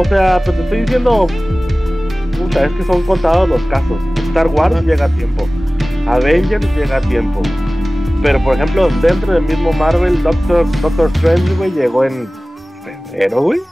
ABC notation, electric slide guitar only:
X:1
M:4/4
L:1/8
Q:"Swing 16ths" 1/4=73
K:Ddor
V:1 name="Electric slide guitar"
d2 z A A G F2 | E4 z2 D2 | D2 E2 G E2 D | D2 z6 |]